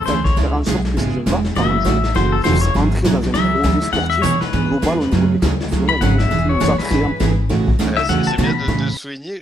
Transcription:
0.06 D2 C#3 E3 A3 C#4 G#4 C5, snare, hi-hat pedal
0.24 C#5, kick, snare
0.36 C#2 C#3 G#3 B3 E4 G#4, brush sweep, snare
0.66 B1 C#3 G#3 B3 E4 G#4, snare, hi-hat pedal
0.85 snare
0.97 G#1 C#3 G#3 B3 E4 G#4, brush sweep, snare
1.15 muted upright bass stroke
1.26 E1 C#3 G#3 B3 E4 G#4, snare, hi-hat pedal
1.44 snare
1.56 F#1 C#3 E3 A3 C#4 F#4 E5, brush sweep, snare
1.85 A1 C#3 E3 A3 C#4 F#4, snare, hi-hat pedal
2.04 snare
2.14 F#1 C#3 E3 A3 C#4 F#4 C5, brush sweep, snare
2.32 A4
2.44 E1 C#3 E3 A3 C#4 F#4 C5, snare, hi-hat pedal
2.61 C#5, snare
2.74 G#1 E3 F#3 B3 E4 G#4, brush sweep, snare
3.04 B1 E3 F#3 B3 E4 G#4, snare, hi-hat pedal
3.22 snare
3.34 C#2 E3 F#3 B3 E4 G#4 E5, brush sweep, snare
3.63 D2 E3 F#3 B3 E4 G#4, snare, hi-hat pedal
3.82 snare
3.93 E2 E3 B3 D4 G#4 F#5, brush sweep, snare
4.10 E5
4.22 B2 E3 B3 D4 G#4 C#5, snare, hi-hat pedal
4.41 B4, muted upright bass stroke, snare
4.53 G#2 E3 B3 D4 G#4, brush sweep, snare
4.71 muted upright bass stroke
4.82 E2 E3 B3 D4 G#4, snare, hi-hat pedal
5.00 snare
5.11 F#2 C#3 F#3 A3 C#4 G#4, brush sweep, snare
5.42 D2 C#3 F#3 A3 C#4 G#4, snare, hi-hat pedal
5.60 snare
5.71 C#2 C#3 F#3 A3 C#4 G#4, brush sweep, snare
5.89 B5
6.01 G#1 C#3 F#3 A3 C#4 G#4 F#5, snare, hi-hat pedal
6.18 E5, snare
6.31 E1 E3 B3 E4 G#4, brush sweep, snare
6.49 C#5
6.60 F#1 E3 B3 E4 G#4, snare, hi-hat pedal
6.78 B4, muted upright bass stroke, snare
6.90 G#1 E3 B3 E4 G#4, brush sweep, snare
7.10 muted upright bass stroke
7.20 G#1 E3 B3 E4 G#4, snare, hi-hat pedal
7.49 A1 C#3 E3 A3 C#4 F#4, brush sweep, snare
7.68 kick
7.79 C#2 C#3 E3 A3 C#4 F#4, snare, hi-hat pedal
7.97 E5, snare
8.09 E2 C#3 E3 A3 C#4 F#4 F#5, brush sweep, snare
8.27 A5, muted upright bass stroke
8.38 B2 C#3 E3 A3 C#4 F#4 B5, snare, hi-hat pedal
8.67 A2 C#3 E3 A3 C#4 A4, brush sweep, snare

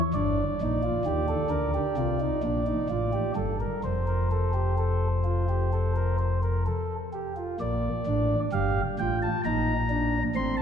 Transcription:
0.14 G1 G2 D4 D5
0.61 A#1 A#2 D#4
0.83 F4
1.05 D#2 D#3 G4
1.29 A4
1.50 D2 D3 A#4
1.74 G4
1.97 C2 C3 F4
2.20 D#4
2.43 A#1 A#2 D4
2.66 D#4
2.89 A1 A2 F4
3.13 G4
3.36 G1 G2 A4
3.60 A#4
3.84 F1 F2 C5
4.07 A#4
4.31 A4
4.53 G4
4.78 A4
5.24 F4
5.49 G4
5.73 A4
5.96 A#4
6.19 C5
6.43 A#4
6.66 A4
7.13 G4
7.36 F4
7.60 A#1 A#2 A#3 D5
8.06 A1 A2 D4
8.52 G1 G2 G4 F5
8.99 A1 A2 F4 G5
9.22 A5
9.45 A#1 A#2 D#4 A#5
9.90 D4
10.36 A1 A2 C4 C6
10.57 A5

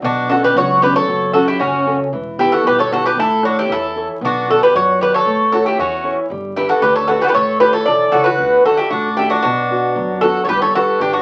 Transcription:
0.02 B1 B2 D4 F#4
0.29 B3 C#4 D4 F#4 A4
0.44 G4 B4
0.55 C#2 F#3 F#4 C#5
0.81 B3 C#4 D4 G4 B4
0.96 A4 C#5
1.07 F#1 F#3
1.33 C#4 F#4 A4
1.48 E4 G4
1.59 F#1 C#3 C#4 F#4
1.86 C#4 F#4 A4
2.13 E1 E3
2.38 B3 E4 G4
2.52 F#4 A4
2.65 G1 B2 G4 B4
2.79 A4 C#5
2.92 B3 E4 F#4 G4 A4
3.05 G4 B4
3.17 A1 A3 E4 A4
3.43 D4 E4 F#4 A4 C#5
3.59 E4 G4
3.69 E2 E3 E4 A4
3.96 E4 A4 C#5
4.21 B1 B3 D4
4.25 F#4
4.48 F#4 A4 B4 D5
4.63 G4 B4
4.73 F#2 F#3 F#4 C#5
4.99 F#4 G4 B4 D5
5.14 A4 C#5
5.25 A1 A3
5.52 E4 F#4 A4 C#5
5.66 E4 G4
5.78 E2 E3 C#4 F#4
6.04 E4 A4 C#5
6.30 G1 G3
6.56 D4 E4 G4 B4
6.69 F#4 A4
6.82 D2 D3 G4 B4
6.96 A4 C#5
7.08 D4 F#4 G4 A4 B4
7.21 F#4 G4 B4
7.26 G4 A4 B4
7.34 A1 A3 A4 C#5
7.60 E4 G4 A4 B4 C#5
7.73 A4 C#5
7.86 B1 E3 A4 D5
8.12 C#2 E4 F#4 A4 C#5
8.24 F#4 B4
8.38 D2 D3
8.65 D4 F#4 A4
8.77 E4 G4
8.91 A1 A3 D4 F#4
9.17 D4 E4 F#4 G4 A4
9.30 D4 F#4
9.43 B1 B2 D4 F#4
9.70 B3 D4 F#4
9.96 F#2 F#3
10.21 B3 D4 F#4 A4
10.45 G1 A4 C#5
10.49 G3 G4 B4
10.62 A4 C#5
10.75 D4 F#4 G4 A4 B4
11.00 G1 D3 D4 G4
11.13 D4 F#4

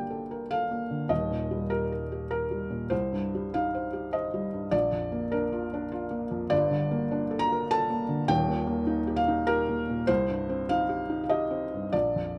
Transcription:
Already playing: G1 G2 D3 A#3 G4 D5 G5
0.10 A4
0.31 A#4
0.51 A4 F5
0.71 A#3
0.91 D3
1.09 D#1 D#2 D#5
1.31 A#2
1.51 G3
1.70 G4 A#4
1.92 A#4
2.12 G4
2.31 A#4
2.51 G3
2.70 A#2
2.90 C2 C5
3.12 G2
3.35 G3
3.54 D#4 F5
3.75 C5
3.93 G4
4.13 C5 D#5
4.34 G3
4.54 G2
4.71 A#1 D5
4.92 F2
5.12 A#3
5.32 D4 A#4
5.52 F4
5.73 D4
5.92 F4
6.11 A#3
6.31 F2
6.50 G1 G2 D5
6.71 D3
6.91 A#3
7.11 D4
7.31 A4
7.39 A#5
7.52 A#4
7.71 A4 A5
7.90 A#3
8.09 D3
8.28 D#1 D#2 G5
8.48 A#2
8.67 A#3
8.87 D#4
9.07 G4
9.16 F5
9.28 D#4
9.47 G4 A#4
9.69 A#3
9.89 A#2
10.07 C2 C5
10.29 G2
10.49 C4
10.69 D#4 F5
10.89 G4
11.09 D#4
11.24 F5
11.29 G4 D#5
11.50 C4
11.74 G2
11.93 A#1 D5
12.16 F2

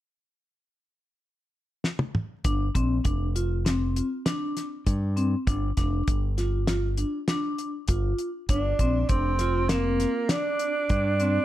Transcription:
1.84 snare
1.99 high tom
2.15 mid tom
2.44 G1 D4, kick, closed hi-hat
2.75 A#1 C4, kick, closed hi-hat
3.04 F1 D4, kick, closed hi-hat
3.36 F4, closed hi-hat
3.65 C4, snare, closed hi-hat
3.96 closed hi-hat
4.26 D4, snare, closed hi-hat
4.57 snare, closed hi-hat
4.87 G2, kick, closed hi-hat
5.16 C4, closed hi-hat
5.47 G1 D4, kick, closed hi-hat
5.77 F1 D4, kick, snare, closed hi-hat
6.08 G1, kick, closed hi-hat
6.38 F4, snare, closed hi-hat
6.67 F4, snare, closed hi-hat
6.97 D4, closed hi-hat
7.28 D4, snare, closed hi-hat
7.58 closed hi-hat
7.88 G1 F4, kick, closed hi-hat
8.18 closed hi-hat
8.49 G1 D4, kick, closed hi-hat
8.79 A#1 C4, kick, closed hi-hat
9.09 F1 C4 D4, kick, closed hi-hat
9.39 F4, snare, closed hi-hat
9.69 A#3 C4, snare, closed hi-hat
10.00 snare, closed hi-hat
10.29 D4, snare, closed hi-hat
10.59 closed hi-hat
10.89 G2, kick, closed hi-hat
11.20 C4, closed hi-hat

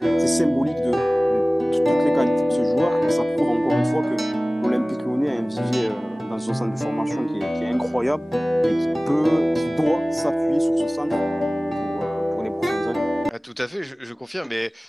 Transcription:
Already playing: B3
0.02 E2 E4
0.67 B3
0.93 G4
0.97 E3
1.60 B3
1.86 E2 D4
2.20 B3
2.50 B3
2.77 E3 D4
3.02 D#4
3.08 E4
3.38 D4
3.70 B2 D4
3.82 D#4
4.03 G3
4.18 A3
4.33 A3
4.64 F#3
5.27 A3
5.57 B2 G3
5.73 A3
5.89 A3
6.20 A3
6.49 C3
6.80 D3
7.10 D#3
7.40 E2 B3
7.72 G3
8.32 E3 B3
8.64 E4
8.95 G4
9.24 E2 E4
9.56 E4
9.86 D4
10.17 E3
10.80 D4
11.10 E2 G3 D4 G4
11.41 D4
11.71 G4
12.01 E3
12.62 G4
12.94 E2 D4
13.25 D4

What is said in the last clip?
c'est symbolique de de, toutes les qualités de ce joueur et ça prouve encore une fois que l'Olympique Lyonnais a un vivier euh, dans son centre de formation qui est, incroyable et qui peut, qui doit s'appuyer sur ce centre pour, euh, pour les prochaines années. Ah, tout à fait, je, confirme, mais